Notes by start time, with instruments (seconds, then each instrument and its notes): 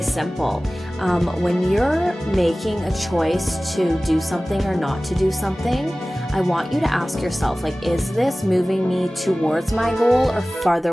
Already playing: reed electric piano D3 A3 B3 C#4 F#4, string section D4 C#5 F#5
0.07 fingered electric bass B2, kick, snare, closed hi-hat, shaker
0.21 reed electric piano D3 A3 B3 C#4 F#4, shaker
0.36 fingered electric bass B1, open hi-hat, shaker
0.51 fingered electric bass D2, closed hi-hat, shaker
0.64 reed electric piano E3 G3 A3 D4 F#4, string section B3 A4 E5, kick, closed hi-hat, shaker
0.78 shaker
0.92 closed hi-hat, shaker
1.06 fingered electric bass G1, reed electric piano E3 G3 A3 D4 F#4, closed hi-hat, shaker
1.21 fingered electric bass E2, kick, snare, closed hi-hat, shaker
1.36 shaker
1.48 reed electric piano E3 G3 A3 D4 F#4, closed hi-hat
1.63 fingered electric bass D2, closed hi-hat, shaker
1.77 fingered electric bass E2, kick, closed hi-hat, shaker
1.92 closed hi-hat, shaker
2.05 reed electric piano E3 G3 A3 D4 F#4, closed hi-hat
2.20 fingered electric bass D2, closed hi-hat, shaker
2.34 fingered electric bass E2, kick, snare, closed hi-hat, shaker
2.47 reed electric piano E3 G3 A3 D4 F#4, shaker
2.62 fingered electric bass E1, open hi-hat, shaker
2.77 fingered electric bass F#1, closed hi-hat, shaker
2.90 fingered electric bass E1, reed electric piano E3 G3 A3 C#4 G4, string section E4 C#5 G5, kick, closed hi-hat, shaker
3.05 shaker
3.18 closed hi-hat, shaker
3.32 fingered electric bass G1, reed electric piano E3 G3 A3 C#4 G4, closed hi-hat, shaker
3.47 fingered electric bass E2, kick, snare, closed hi-hat, shaker
3.61 closed hi-hat, shaker
3.74 reed electric piano E3 G3 A3 C#4 G4, closed hi-hat
3.89 fingered electric bass C#2, closed hi-hat, shaker
4.03 fingered electric bass E2, kick, closed hi-hat, shaker
4.18 shaker
4.30 reed electric piano E3 G3 A3 C#4 G4, closed hi-hat
4.46 fingered electric bass C#2, closed hi-hat, shaker
4.60 fingered electric bass E2, kick, snare, closed hi-hat, shaker
4.73 reed electric piano E3 G3 A3 C#4 G4, shaker
4.87 fingered electric bass D2, reed electric piano D3 F#3 A3 B3 E4, string section D4 B4 F#5, open hi-hat, shaker
4.95 reed electric piano F#4
5.02 fingered electric bass C#2, closed hi-hat, shaker
5.16 fingered electric bass D2, kick, closed hi-hat, shaker
5.30 shaker
5.43 closed hi-hat, shaker
5.58 fingered electric bass E2, reed electric piano D3 F#3 A3 B3 C#4, closed hi-hat, shaker
5.72 fingered electric bass D3, kick, snare, closed hi-hat, shaker
5.87 shaker
6.00 reed electric piano D3 F#3 A3 B3 D4, closed hi-hat
6.15 fingered electric bass B2, snare, closed hi-hat, shaker
6.29 fingered electric bass D3, kick, closed hi-hat, shaker
6.43 closed hi-hat, shaker
6.57 reed electric piano D3 F#3 A3 B3 F#4, closed hi-hat
6.72 fingered electric bass B2, closed hi-hat, shaker
6.85 fingered electric bass D3, kick, snare, closed hi-hat, shaker
7.00 reed electric piano D3 F#3 A3 B3 C#4, closed hi-hat, shaker
7.13 fingered electric bass B1, reed electric piano D3 F#3 A3 B3 C#4, string section A3 F#4 D5, open hi-hat, shaker
7.22 reed electric piano D4
7.28 fingered electric bass A1, closed hi-hat, shaker
7.42 fingered electric bass B1, kick, closed hi-hat, shaker
7.56 shaker
7.70 closed hi-hat, shaker
7.84 fingered electric bass D2, reed electric piano D3 F#3 A3 B3 D4, closed hi-hat, shaker
7.98 fingered electric bass B2, kick, snare, closed hi-hat, shaker
8.12 closed hi-hat, shaker
8.27 reed electric piano C#3 F#3 A3 B3 D4, closed hi-hat
8.40 fingered electric bass A2, closed hi-hat, shaker
8.55 reed electric piano C#3 F3 A3 B3 E4, string section A3 F4 C#5
8.84 reed electric piano C#3 F3 A3 B3 E4
9.26 reed electric piano C#3 F3 A3 B3 E4
9.68 fingered electric bass F#1, french horn section E3 A3 B3 A4, string section E4 E5, flugelhorn A4, muted clean electric guitar stroke, kick, crash, shaker
9.82 clean electric guitar E4 A4 B4, closed hi-hat, shaker
9.96 clean electric guitar E4 A4 B4, closed hi-hat, shaker
10.10 fingered electric bass F#1, closed hi-hat, shaker
10.24 fingered electric bass F#2, muted clean electric guitar stroke, kick, snare, shaker
10.38 muted clean electric guitar stroke, closed hi-hat, shaker
10.52 clean electric guitar E4 A4 B4, flugelhorn B4, closed hi-hat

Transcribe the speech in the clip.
simple. Um, when you're making a choice to do something or not to do something, I want you to ask yourself, like, is this moving me towards my goal or farther